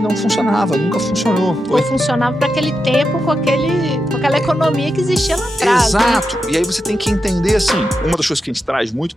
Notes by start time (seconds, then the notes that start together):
Already playing: A#2 G3 A3 D4 A4 G5
0.09 G3 G4
0.30 A3 A4
0.52 D4
0.73 G4
0.94 G3 C5
1.15 A3
1.25 A#4
1.36 D4 G4
1.57 D4
1.78 C3 G3 D#4 C5
1.99 D#3 D5
2.20 C4
2.41 C5
2.62 C3 D#5
2.84 D#3
2.94 D5
3.05 C4 C5
3.26 C4
3.47 C3 C5
3.69 D#3 A4
3.89 C4
4.11 G4
4.32 C3 C5
4.52 D#3
4.64 A#4
4.74 C4 G4
4.95 C4
5.16 G1 G4, closed hi-hat, crash
5.37 A4, closed hi-hat
5.58 closed hi-hat
5.79 G1 G4, closed hi-hat
6.01 C5, clap, closed hi-hat
6.08 closed hi-hat
6.15 closed hi-hat
6.22 closed hi-hat
6.33 A#4
6.43 A4, closed hi-hat
6.53 closed hi-hat
6.64 closed hi-hat
6.85 G4, closed hi-hat
7.06 G1 A4, closed hi-hat
7.28 closed hi-hat
7.49 F#1 G4, closed hi-hat
7.59 closed hi-hat
7.69 C5, clap, closed hi-hat
7.91 G1, closed hi-hat
8.01 A#4